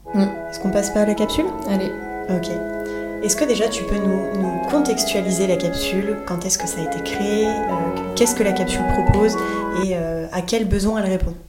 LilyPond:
<<
  \new Staff \with { instrumentName = "Flute" } { \time 3/4 \key e \major \tempo 4 = 110 gis''8 e''8 fis''8 gis''8 b''8 a''8 | gis''8 fis''8 e''4. r8 | e''8 cis''8 dis''8 e''8 gis''8 ges''8 | e''8 dis''8 cis''4. r8 |
gis''8 eis''8 fis''8 gis''8 b''8 a''8 | a''8 fis''8 gis''8 a''8 cis'''8 b''8 | }
  \new Staff \with { instrumentName = "Oboe" } { \time 3/4 \key e \major b'2 a'4 | b'4 b'2 | cis''2 c''8 ais'8 | gis'4 gis'4 a'8 r8 |
b'2 a'4 | b'2 b'4 | }
  \new Staff \with { instrumentName = "Clarinet" } { \time 3/4 \key e \major e'2 dis'4 | e'4 e'2 | e'4 cis'4 c'4 | cis'4 cis'4. r8 |
cis'2 cis'4 | b2 e'4 | }
  \new Staff \with { instrumentName = "French horn" } { \clef bass \time 3/4 \key e \major e2 a4 | gis4 gis2 | gis2 ges4 | gis4 gis4. r8 |
gis2 fis4 | fis2 gis4 | }
  \new Staff \with { instrumentName = "Bassoon" } { \clef bass \time 3/4 \key e \major e,4 gis,4 fis,4 | gis,2. | cis,2 ees,4 | e,2~ e,8 r8 |
eis,2 fis,4 | dis,2 e,4 | }
>>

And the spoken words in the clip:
Mm. Est-ce qu'on passe pas à la capsule? Allez. Ok. Est-ce que déjà tu peux nous, nous contextualiser la capsule? Quand est-ce que ça a été créé? Euh, Qu'est-ce que la capsule propose? Et euh, à quels besoins elle répond?